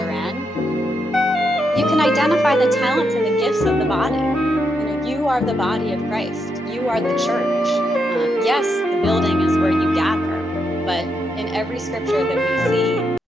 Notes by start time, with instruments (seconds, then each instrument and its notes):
Already playing: grand piano F#2 C#3 G#3 C4 F4 A#4, cello section F#3 A#3 G#4 C5
0.55 grand piano D#3 A#3 C#4 F#4 C5
1.14 alto saxophone F#5
1.35 alto saxophone F5
1.59 alto saxophone D5
1.75 grand piano A2 G3 C4, cello section A4
1.80 cello section G3 C4, grand piano D#4 A4, alto saxophone D#5
2.05 alto saxophone C5
2.26 alto saxophone D5
2.52 alto saxophone B4
2.74 alto saxophone C5
2.97 alto saxophone A#4
3.19 alto saxophone A4
3.42 alto saxophone G#4
3.57 grand piano D2 D3 D#3 C4 F#4, cello section D4 F#4
3.65 alto saxophone F#4
3.87 alto saxophone A3
4.10 alto saxophone C4
4.34 alto saxophone D#4
4.57 alto saxophone D4
5.40 grand piano G2 D3 A#3 F4 A4, cello section A#3 F4 G4
6.92 grand piano F3 C4 G4 A#4
7.05 alto saxophone C#5
7.26 alto saxophone D5
7.95 alto saxophone C5
8.15 alto saxophone A#4
8.37 alto saxophone A4
8.58 alto saxophone G4
8.84 alto saxophone F4
9.01 grand piano F2 F3 A3 D#4 G4, cello section D#3 C4 A4
9.06 alto saxophone D#4
10.52 grand piano F3 D5
12.08 alto saxophone A4
12.37 alto saxophone C5
12.57 grand piano A#2 F3
12.63 cello section D3 A#3, grand piano C4 D4, alto saxophone A4
12.69 grand piano A4
12.98 alto saxophone F4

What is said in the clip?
are in, you can identify the talents and the gifts of the body. You know you are the body of christ. You are the church. Um, yes the building is where you gather but in every scripture that we see